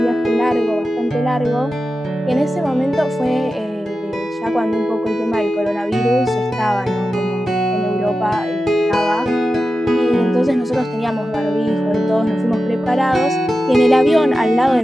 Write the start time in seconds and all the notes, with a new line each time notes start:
Already playing: E3 B3 E4 G#4
0.25 G#4
0.51 G#4
0.85 G#4
1.11 D3
1.45 A3
1.72 D4
2.05 F#3
2.31 A3
2.65 D4
2.93 A4
3.26 D4
3.51 E3
3.86 G#4
4.13 B4
4.46 E4
4.73 G#4
5.06 B4
5.33 G#4
5.66 B4
5.92 B2 F#4
6.27 A4
6.52 B4
6.86 F#3 A4
7.13 G#4
7.46 F#3 F#4
8.07 D4
8.32 E3 E4
8.67 G#4
8.93 B4
9.26 B3 G#4
9.54 E4
9.87 B3 G#4
10.13 F#3
10.47 E3
10.73 D3 A4
11.08 A3
11.34 D4
11.67 F#3
11.94 A3
12.27 F#3
12.53 A3
12.86 D4
13.13 E3 F#4
13.49 A4
13.75 G#4
14.06 B3
14.35 F#4
14.67 B3